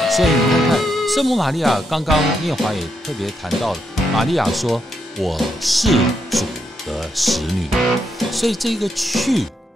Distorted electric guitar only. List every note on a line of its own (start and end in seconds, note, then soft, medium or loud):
0.25 0.43 E2 medium
0.25 0.43 B2 medium
0.25 0.43 E3 loud
0.48 0.66 E2 medium
0.48 0.67 B2 medium
0.48 0.67 E3 loud
2.10 2.29 F#2 medium
2.10 2.29 C#3 medium
2.10 2.30 F#3 medium
3.97 4.17 F#2 medium
3.97 4.17 C#3 medium
3.97 4.17 F#3 loud
5.87 6.05 B2 medium
5.87 6.06 F#3 loud
5.87 6.06 B3 medium
7.72 7.92 B2 medium
7.72 7.92 F#3 medium
7.72 7.92 B3 loud